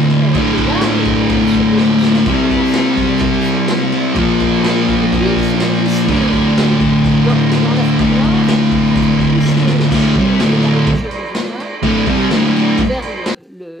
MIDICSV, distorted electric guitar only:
0, 0, Header, 1, 2, 480
1, 0, Start_track
1, 0, Key_signature, -1, "minor"
1, 0, Tempo, 478469
1, 348, Time_signature, 4, 2, 24, 8
1, 13390, End_track
2, 0, Start_track
2, 0, Title_t, "Distorted electric guitar"
2, 0, Program_c, 0, 30
2, 0, Note_on_c, 0, 38, 87
2, 0, Note_on_c, 0, 45, 82
2, 0, Note_on_c, 0, 50, 107
2, 326, Note_off_c, 0, 38, 0
2, 342, Note_off_c, 0, 45, 0
2, 344, Note_on_c, 0, 38, 85
2, 354, Note_off_c, 0, 50, 0
2, 364, Note_on_c, 0, 45, 108
2, 388, Note_on_c, 0, 50, 98
2, 2248, Note_off_c, 0, 38, 0
2, 2258, Note_off_c, 0, 45, 0
2, 2270, Note_off_c, 0, 50, 0
2, 2273, Note_on_c, 0, 48, 91
2, 2296, Note_on_c, 0, 55, 99
2, 2323, Note_on_c, 0, 60, 94
2, 4156, Note_off_c, 0, 48, 0
2, 4160, Note_on_c, 0, 46, 92
2, 4182, Note_off_c, 0, 55, 0
2, 4188, Note_on_c, 0, 53, 94
2, 4196, Note_off_c, 0, 60, 0
2, 4210, Note_on_c, 0, 58, 112
2, 6073, Note_off_c, 0, 46, 0
2, 6091, Note_on_c, 0, 38, 93
2, 6098, Note_off_c, 0, 58, 0
2, 6122, Note_off_c, 0, 53, 0
2, 6126, Note_on_c, 0, 45, 91
2, 6135, Note_on_c, 0, 50, 99
2, 8016, Note_off_c, 0, 38, 0
2, 8016, Note_off_c, 0, 45, 0
2, 8020, Note_on_c, 0, 38, 90
2, 8051, Note_on_c, 0, 45, 93
2, 8069, Note_off_c, 0, 50, 0
2, 8073, Note_on_c, 0, 50, 96
2, 9925, Note_off_c, 0, 38, 0
2, 9941, Note_off_c, 0, 45, 0
2, 9952, Note_off_c, 0, 50, 0
2, 9964, Note_on_c, 0, 38, 96
2, 9967, Note_on_c, 0, 45, 93
2, 9979, Note_on_c, 0, 50, 106
2, 10184, Note_off_c, 0, 38, 0
2, 10186, Note_off_c, 0, 45, 0
2, 10189, Note_on_c, 0, 48, 82
2, 10192, Note_off_c, 0, 50, 0
2, 10212, Note_on_c, 0, 55, 98
2, 10214, Note_on_c, 0, 60, 96
2, 10417, Note_off_c, 0, 48, 0
2, 10428, Note_off_c, 0, 55, 0
2, 10429, Note_off_c, 0, 60, 0
2, 10438, Note_on_c, 0, 38, 96
2, 10448, Note_on_c, 0, 45, 101
2, 10460, Note_on_c, 0, 50, 115
2, 10902, Note_off_c, 0, 38, 0
2, 10907, Note_off_c, 0, 45, 0
2, 10913, Note_off_c, 0, 50, 0
2, 11867, Note_on_c, 0, 38, 95
2, 11873, Note_on_c, 0, 45, 107
2, 11891, Note_on_c, 0, 50, 100
2, 12098, Note_off_c, 0, 38, 0
2, 12101, Note_off_c, 0, 45, 0
2, 12110, Note_off_c, 0, 50, 0
2, 12116, Note_on_c, 0, 48, 86
2, 12121, Note_on_c, 0, 55, 97
2, 12129, Note_on_c, 0, 60, 97
2, 12343, Note_off_c, 0, 48, 0
2, 12345, Note_off_c, 0, 55, 0
2, 12347, Note_on_c, 0, 38, 92
2, 12349, Note_off_c, 0, 60, 0
2, 12360, Note_on_c, 0, 45, 112
2, 12370, Note_on_c, 0, 50, 101
2, 12819, Note_off_c, 0, 38, 0
2, 12826, Note_off_c, 0, 45, 0
2, 12831, Note_off_c, 0, 50, 0
2, 13390, End_track
0, 0, End_of_file